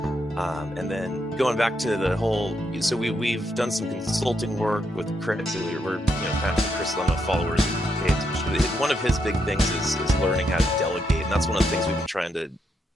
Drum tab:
CC |----------------|----------------|----------------|x---------------|
SD |----------------|----------------|----------------|----o-------o---|
FT |----------------|----------------|----------------|o-oo----o-o-----|
BD |----------------|----------------|----------------|o---o---o---o---|

CC |----------------|----------------|
SD |----o-------o---|----o-------o---|
FT |o-oo----o-o-----|o-oo----o-o-----|
BD |o---o---o---o---|o---o---o---o---|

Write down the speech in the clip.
Um, and then going back to the whole, so we we've done some consulting work with Chris. We're you know kind of Chris Lema followers. We pay attention. One of his big things is is learning how to delegate, and that's one of the things we've been trying to